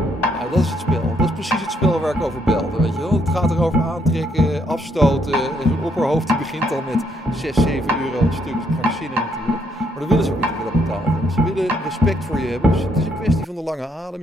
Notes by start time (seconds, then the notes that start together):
0.10 taiko high
0.23 taiko rim, taiko high
0.39 taiko high, high woodblock
0.55 taiko low-mid, taiko mid, taiko high
0.71 taiko high, high woodblock
0.88 taiko low-mid, taiko mid, taiko high, high woodblock
1.04 taiko low-mid, taiko mid, taiko high
1.19 taiko low-mid, taiko mid, taiko high, high woodblock
1.37 taiko high
1.51 taiko rim, taiko high
1.67 taiko high, high woodblock
1.82 taiko low-mid, taiko mid, taiko high, high woodblock
2.01 taiko high
2.15 taiko, taiko high, high woodblock
2.33 taiko high
2.47 taiko, taiko high, high woodblock
2.64 taiko high
2.79 taiko low-mid, taiko mid, taiko high
2.96 taiko high, high woodblock
3.11 taiko, taiko low-mid, taiko mid, taiko high
3.27 taiko low-mid, taiko mid, taiko high, high woodblock
3.42 taiko low-mid, taiko mid, taiko high, high woodblock
3.58 taiko low-mid, taiko mid, taiko high
3.74 taiko low-mid, taiko mid, taiko high, high woodblock
3.91 taiko high
4.06 taiko low-mid, taiko mid, taiko high
4.23 taiko high, high woodblock
4.38 taiko low-mid, taiko mid, taiko high, high woodblock
4.55 taiko high
4.70 taiko high, high woodblock
4.88 taiko high
5.02 taiko, taiko low-mid, taiko mid, taiko high, high woodblock
5.19 taiko high
5.33 taiko rim, taiko high
5.50 taiko high, high woodblock
5.65 taiko low-mid, taiko mid, taiko high
5.82 taiko high, high woodblock
5.98 taiko high, high woodblock
6.14 taiko low-mid, taiko mid, taiko high
6.30 taiko rim, taiko high, high woodblock
6.47 taiko high
6.62 taiko rim, taiko high
6.77 taiko high, high woodblock
6.93 taiko high, high woodblock
7.12 taiko high
7.25 taiko, taiko high, high woodblock
7.57 taiko, taiko low-mid, taiko mid, taiko high, high woodblock
7.75 taiko high
7.89 taiko rim, taiko high
8.06 taiko high, high woodblock
8.21 taiko, taiko low-mid, taiko mid, taiko high
8.37 taiko high, high woodblock
8.53 taiko high, high woodblock
8.69 taiko low-mid, taiko mid, taiko high
8.84 taiko rim, taiko high, high woodblock
8.86 taiko rim
9.00 taiko high
9.17 taiko rim, taiko high
9.32 taiko high, high woodblock
9.48 taiko high, high woodblock
9.65 taiko high
9.80 taiko high, high woodblock
9.95 taiko high
10.11 taiko, taiko low-mid, taiko mid, taiko high, high woodblock
10.27 taiko high
10.42 taiko rim, taiko high
10.59 taiko high, high woodblock
10.74 taiko, taiko low-mid, taiko mid, taiko high
10.90 taiko high, high woodblock
11.06 taiko low-mid, taiko mid, taiko high, high woodblock
11.22 taiko low-mid, taiko mid, taiko high
11.38 taiko low-mid, taiko mid, taiko high, high woodblock
11.54 taiko high
11.70 taiko rim, taiko high
11.85 taiko high, high woodblock
12.01 taiko low-mid, taiko mid, taiko high, high woodblock
12.18 taiko high
12.33 taiko, taiko high, high woodblock
12.50 taiko high
12.64 taiko, taiko low-mid, taiko mid, taiko high, high woodblock
12.80 taiko high
12.96 taiko low-mid, taiko mid, taiko high
13.11 taiko high, high woodblock
13.27 taiko, taiko low-mid, taiko mid, taiko high